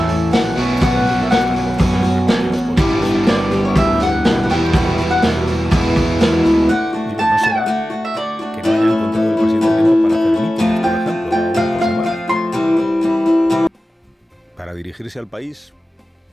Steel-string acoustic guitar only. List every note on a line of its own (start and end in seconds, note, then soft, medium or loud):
0.08 0.31 A3 soft
0.08 0.32 C#4 soft
0.08 0.33 A4 soft
0.31 0.57 E3 medium
0.31 0.57 A3 medium
0.31 0.57 C#4 medium
0.31 0.56 A4 medium
0.56 0.80 B3 soft
0.56 0.81 C#4 soft
0.56 0.81 F#4 medium
0.80 1.05 B2 medium
0.80 1.06 F#3 medium
0.80 1.06 B3 medium
0.80 1.05 C#4 medium
0.80 1.04 F#4 medium
1.05 1.30 B3 soft
1.05 1.31 C#4 soft
1.05 1.30 F#4 medium
1.30 1.55 F#3 medium
1.30 1.56 B3 medium
1.30 1.55 C#4 medium
1.30 1.53 F#4 medium
1.54 1.78 B3 soft
1.54 1.79 C#4 soft
1.54 1.79 F#4 medium
1.78 2.04 B2 medium
1.78 2.04 F#3 medium
1.78 2.04 B3 medium
1.78 2.04 C#4 medium
1.78 2.01 F#4 medium
2.03 2.28 B3 soft
2.03 2.29 C#4 soft
2.03 2.28 F#4 medium
2.28 2.53 F#3 medium
2.28 2.53 B3 medium
2.28 2.52 C#4 medium
2.28 2.51 F#4 medium
2.52 2.78 B3 soft
2.52 2.78 C#4 medium
2.52 2.77 F#4 medium
2.77 3.02 G2 medium
2.77 3.02 D3 medium
2.77 3.02 E3 medium
2.77 3.03 G3 loud
2.77 3.01 B3 loud
2.77 3.00 G4 loud
3.02 3.26 E3 medium
3.02 3.27 G3 medium
3.02 3.27 B3 medium
3.02 3.26 G4 medium
3.27 3.51 E3 medium
3.27 3.52 G3 medium
3.27 3.51 B3 medium
3.27 3.50 G4 medium
3.51 3.75 E3 soft
3.51 3.76 G3 medium
3.51 3.76 B3 soft
3.51 3.76 G4 medium
3.76 4.00 G2 medium
3.76 4.01 D3 medium
3.76 4.01 E3 medium
3.76 4.01 G3 medium
3.76 4.01 B3 medium
3.76 4.00 G4 medium
4.01 4.23 E3 soft
4.01 4.25 G3 soft
4.01 4.26 B3 soft
4.01 4.25 G4 medium
4.24 4.49 E3 medium
4.24 4.50 G3 medium
4.24 4.49 B3 medium
4.24 4.49 G4 medium
4.49 4.74 E3 soft
4.49 4.74 G3 soft
4.49 4.74 B3 soft
4.49 4.74 F#4 soft
4.74 4.98 E2 medium
4.74 4.98 B2 medium
4.74 4.99 E3 medium
4.74 4.99 G3 medium
4.74 4.98 B3 medium
4.74 4.97 F#4 medium
4.98 5.21 E3 soft
4.98 5.22 G3 soft
4.98 5.23 B3 medium
4.98 5.23 F#4 medium
5.22 5.47 E3 medium
5.22 5.47 G3 medium
5.22 5.47 B3 medium
5.22 5.45 F#4 medium
5.46 5.71 E3 soft
5.46 5.72 G3 soft
5.46 5.72 B3 soft
5.46 5.71 F#4 soft
5.71 5.96 E2 medium
5.71 5.96 B2 medium
5.71 5.96 E3 medium
5.71 5.96 G#3 medium
5.71 5.95 B3 medium
5.71 5.94 E4 medium
5.95 6.18 E3 soft
5.95 6.19 G#3 medium
5.95 6.20 B3 medium
5.95 6.20 E4 medium
6.19 6.44 E3 medium
6.19 6.45 G#3 medium
6.19 6.44 B3 medium
6.19 6.42 E4 medium
6.44 6.68 E3 soft
6.44 6.69 G#3 medium
6.44 6.69 B3 medium
6.44 6.68 E4 medium
6.69 6.93 D3 medium
6.69 6.94 A3 medium
6.69 6.93 D4 medium
6.69 6.92 F#4 medium
6.93 7.18 A3 medium
6.93 7.18 D4 medium
6.93 7.17 F#4 medium
7.18 7.42 D3 medium
7.18 7.43 A3 medium
7.18 7.42 D4 medium
7.18 7.40 F#4 medium
7.41 7.65 A3 soft
7.41 7.67 D4 soft
7.41 7.66 F#4 medium
7.66 7.91 D3 medium
7.66 7.91 A3 medium
7.66 7.90 D4 medium
7.66 7.89 F#4 medium
7.90 8.14 A3 soft
7.90 8.16 D4 soft
7.90 8.15 F#4 medium
8.14 8.39 D3 medium
8.14 8.40 A3 medium
8.14 8.40 D4 medium
8.14 8.38 F#4 medium
8.39 8.64 A3 soft
8.39 8.65 D4 medium
8.39 8.64 F#4 medium
8.63 8.88 A2 medium
8.63 8.88 E3 medium
8.63 8.89 A3 medium
8.63 8.88 C#4 medium
8.63 8.86 E4 loud
8.88 9.12 A3 medium
8.88 9.13 C#4 medium
8.88 9.12 E4 medium
9.12 9.37 E3 medium
9.12 9.37 A3 medium
9.12 9.38 C#4 medium
9.12 9.36 E4 medium
9.37 9.62 A3 medium
9.37 9.62 C#4 medium
9.37 9.61 E4 medium
9.61 9.86 A2 loud
9.61 9.86 E3 loud
9.61 9.86 A3 loud
9.61 9.86 C#4 loud
9.61 9.84 E4 loud
9.85 10.09 A3 medium
9.85 10.11 C#4 medium
9.85 10.10 E4 medium
10.09 10.34 E3 medium
10.09 10.34 A3 medium
10.09 10.35 C#4 medium
10.09 10.33 E4 medium
10.34 10.58 A3 medium
10.34 10.59 C#4 medium
10.34 10.58 E4 medium
10.58 10.83 F2 medium
10.58 10.83 C3 loud
10.58 10.83 F3 medium
10.58 10.83 A3 loud
10.58 10.83 C4 loud
10.58 10.82 F4 loud
10.83 11.05 F3 soft
10.83 11.06 A3 medium
10.83 11.07 C4 medium
10.83 11.07 F4 medium
11.06 11.31 F3 medium
11.06 11.32 A3 medium
11.06 11.31 C4 medium
11.06 11.29 F4 medium
11.31 11.54 F3 soft
11.31 11.55 A3 soft
11.31 11.55 C4 soft
11.31 11.55 F4 medium
11.54 11.80 F2 medium
11.54 11.80 C3 medium
11.54 11.80 F3 medium
11.54 11.80 A3 medium
11.54 11.79 C4 loud
11.54 11.77 F4 loud
11.78 12.02 F3 soft
11.78 12.03 A3 soft
11.78 12.05 C4 medium
11.78 12.04 F4 soft
12.03 12.28 F3 medium
12.03 12.29 A3 medium
12.03 12.28 C4 medium
12.03 12.26 F4 medium
12.28 12.53 F3 soft
12.28 12.53 A3 soft
12.28 12.53 C4 medium
12.28 12.53 F4 medium
12.52 12.77 C3 medium
12.52 12.78 E3 loud
12.52 12.78 G3 loud
12.52 12.77 C4 medium
12.52 12.75 E4 medium
12.77 13.01 G3 soft
12.77 13.03 C4 medium
12.77 13.02 E4 medium
13.01 13.26 E3 medium
13.01 13.27 G3 medium
13.01 13.26 C4 medium
13.01 13.25 E4 medium
13.26 13.50 G3 medium
13.26 13.51 C4 medium
13.26 13.51 E4 medium
13.50 13.67 C3 medium
13.50 13.67 E3 loud
13.50 13.67 G3 loud
13.50 13.67 C4 loud
13.50 13.67 E4 loud